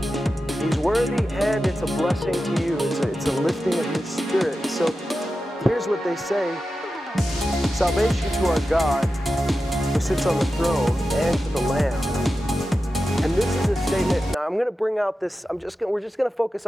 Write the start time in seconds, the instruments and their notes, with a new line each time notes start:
Already playing: clean electric guitar C#3 G#3 C#4 F4 G#4, analog synth pad C#3 C#4 F4 G#4, riser
0.03 supersaw synth G#3 C#4 G#4, open hi-hat
0.13 clean electric guitar C#3 G#3 C#4 F4 G#4, supersaw synth G#3 C#4 F4, snare, closed hi-hat
0.26 kick, closed hi-hat
0.37 closed hi-hat
0.49 supersaw synth G#3 C#4 F4, snare, open hi-hat
0.59 clean electric guitar C#3 G#3 C#4 F4 G#4, closed hi-hat
0.72 kick, snare, closed hi-hat
0.83 supersaw synth G#3 C#4 F4, closed hi-hat
0.94 clean electric guitar C#3 G#3 C#4 F4 G#4, open hi-hat
1.06 supersaw synth G#3 C#4 F4, closed hi-hat
1.18 kick, closed hi-hat
1.29 clean electric guitar C#3 G#3 C#4 F4 G#4, closed hi-hat
1.41 supersaw synth G#3 C#4 F4, synth pluck D#5, snare, open hi-hat
1.53 closed hi-hat
1.63 clean electric guitar C#3 G#3 C#4 F4 G#4, kick, snare, closed hi-hat
1.76 closed hi-hat
1.87 supersaw synth G#3 C#4 F4, open hi-hat
1.98 clean electric guitar C#3 G#3 C#4 F4 G#4, supersaw synth G#3 C#4 F4, closed hi-hat
2.10 kick, closed hi-hat
2.22 synth pluck A#4, closed hi-hat
2.33 supersaw synth G#3 C#4 F4, snare, open hi-hat
2.44 clean electric guitar C#3 G#3 C#4 F4 G#4, closed hi-hat
2.56 kick, snare, closed hi-hat
2.68 supersaw synth G#3 C#4 D#4, closed hi-hat
2.79 clean electric guitar C#3 G#3 C#4 F4 G#4, synth pluck A#4, open hi-hat
2.91 supersaw synth G#3 C#4 G#4, snare, closed hi-hat
3.03 kick, closed hi-hat
3.13 clean electric guitar C#3 G#3 C#4 F4 G#4, supersaw synth G#3 C#4 A#4, closed hi-hat
3.26 snare, open hi-hat
3.37 synth pluck A#4, closed hi-hat
3.48 supersaw synth F#3 G#3 A#3 C#4 G#4, analog synth pad F#3 A#4, clean electric guitar A#3 C#4 F#4 G#4, kick, snare, closed hi-hat
3.60 closed hi-hat
3.72 supersaw synth F#3 G#3 A#3 C#4 A#4, snare, open hi-hat
3.83 supersaw synth F#3 G#3 A#3 C#4 G#4, clean electric guitar A#3 C#4 F#4 G#4, closed hi-hat
3.95 kick, snare, closed hi-hat
4.06 closed hi-hat
4.18 supersaw synth F#3 G#3 A#3 C#4 G#4, snare, open hi-hat
4.29 clean electric guitar A#3 C#4 F#4 G#4, closed hi-hat
4.41 kick, snare, closed hi-hat
4.53 supersaw synth F#3 G#3 A#3 C#4 G#4, closed hi-hat
4.63 clean electric guitar A#3 C#4 F#4 G#4, snare, open hi-hat
4.76 supersaw synth F#3 G#3 A#3 C#4 G#4, closed hi-hat
4.87 kick, snare, closed hi-hat
4.98 clean electric guitar A#3 C#4 F#4 G#4, closed hi-hat
5.10 supersaw synth F#3 G#3 A#3 C#4 G#4, synth pluck D#5, snare, open hi-hat
5.22 closed hi-hat
5.33 analog synth pad F#4
6.83 high tom
6.95 mid tom
7.06 mid tom
7.18 analog synth bass C#2, supersaw synth G#3 C#4 F4, analog synth pad C#4 F4 G#4, digital synth lead F5, kick, closed hi-hat, crash, downlifter, shaker
7.29 closed hi-hat, shaker
7.41 analog synth bass C#2, supersaw synth G#3 C#4 G#4, digital synth lead G#5, open hi-hat, shaker
7.53 analog synth bass C#2, supersaw synth G#3 C#4 F4, digital synth lead F5, closed hi-hat, shaker
7.64 kick, snare, closed hi-hat, shaker
7.76 closed hi-hat
7.87 analog synth bass C#2, supersaw synth G#3 C#4 F4, digital synth lead F5, open hi-hat, shaker
7.99 closed hi-hat, shaker
8.10 kick, closed hi-hat, shaker
8.22 analog synth bass C#2, supersaw synth G#3 C#4 F4, digital synth lead F5, closed hi-hat
8.33 open hi-hat, shaker
8.45 analog synth bass C#2, supersaw synth G#3 C#4 F4, digital synth lead F5, closed hi-hat, shaker
8.56 kick, snare, closed hi-hat, shaker
8.68 closed hi-hat
8.79 analog synth bass C#2, supersaw synth G#3 C#4 F4, digital synth lead F5, open hi-hat, shaker
8.91 closed hi-hat, shaker
9.03 kick, closed hi-hat, shaker
9.14 closed hi-hat, shaker
9.26 analog synth bass C#2, supersaw synth G#3 C#4 F4, digital synth lead F5, open hi-hat, shaker
9.37 analog synth bass C#2, supersaw synth G#3 C#4 F4, digital synth lead F5, closed hi-hat, shaker
9.49 kick, snare, closed hi-hat, shaker
9.60 closed hi-hat
9.72 analog synth bass C#2, supersaw synth G#3 C#4 F4, digital synth lead F5, open hi-hat, shaker
9.83 closed hi-hat, shaker
9.95 kick, closed hi-hat, shaker
10.06 analog synth bass C#2, supersaw synth G#3 C#4 D#4, digital synth lead D#5, closed hi-hat
10.18 snare, open hi-hat, shaker
10.29 analog synth bass C#2, supersaw synth G#3 C#4 G#4, digital synth lead G#5, closed hi-hat, shaker
10.41 kick, snare, closed hi-hat, shaker
10.53 analog synth bass C#2, supersaw synth G#3 C#4 A#4, digital synth lead A#5, closed hi-hat
10.64 open hi-hat, shaker
10.76 closed hi-hat, shaker
10.87 analog synth bass F#1, supersaw synth F#3 G#3 A#3 C#4 G#4, analog synth pad A#3 F#4, digital synth lead G#5, kick, closed hi-hat, shaker
10.99 closed hi-hat, shaker
11.10 analog synth bass F#1, supersaw synth F#3 G#3 A#3 C#4 A#4, digital synth lead A#5, open hi-hat, shaker
11.22 analog synth bass F#1, supersaw synth F#3 G#3 A#3 C#4 G#4, digital synth lead G#5, closed hi-hat, shaker
11.33 kick, snare, closed hi-hat, shaker
11.45 closed hi-hat
11.56 analog synth bass F#1, supersaw synth F#3 G#3 A#3 C#4 G#4, digital synth lead G#5, open hi-hat, shaker
11.68 closed hi-hat, shaker
11.79 kick, closed hi-hat, shaker
11.91 analog synth bass F#1, supersaw synth F#3 G#3 A#3 C#4 G#4, digital synth lead G#5, closed hi-hat
12.03 open hi-hat, shaker
12.14 analog synth bass F#1, supersaw synth F#3 G#3 A#3 C#4 G#4, digital synth lead G#5, closed hi-hat, shaker
12.26 kick, snare, closed hi-hat, shaker
12.37 closed hi-hat
12.49 analog synth bass F#1, supersaw synth F#3 G#3 A#3 C#4 G#4, digital synth lead G#5, open hi-hat, shaker
12.60 closed hi-hat, shaker
12.72 analog synth pad A#4, kick, closed hi-hat, shaker
12.83 closed hi-hat, shaker
12.95 analog synth bass F#1, supersaw synth F#3 G#3 A#3 C#4 G#4, digital synth lead G#5, open hi-hat, shaker
13.06 analog synth bass F#1, supersaw synth F#3 G#3 A#3 C#4 G#4, digital synth lead G#5, closed hi-hat, shaker
13.18 kick, snare, closed hi-hat, shaker
13.30 closed hi-hat
13.41 analog synth bass F#1, supersaw synth F#3 G#3 A#3 C#4 G#4, digital synth lead G#5, open hi-hat, shaker
13.53 closed hi-hat, shaker
13.64 kick, closed hi-hat, shaker
13.76 analog synth bass F#1, supersaw synth F#3 G#3 A#3 C#4 F#4, digital synth lead F#5, closed hi-hat
13.87 analog synth bass F#1, supersaw synth F#3 G#3 A#3 C#4 C#5, digital synth lead C#6, snare, open hi-hat, shaker
13.99 analog synth bass F#1, supersaw synth F#3 G#3 A#3 C#4 A#4, digital synth lead A#5, closed hi-hat, shaker
14.10 kick, snare, closed hi-hat, shaker
14.22 analog synth bass F#2, supersaw synth F#3 G#3 A#3 C#4 F#4, digital synth lead F#5, closed hi-hat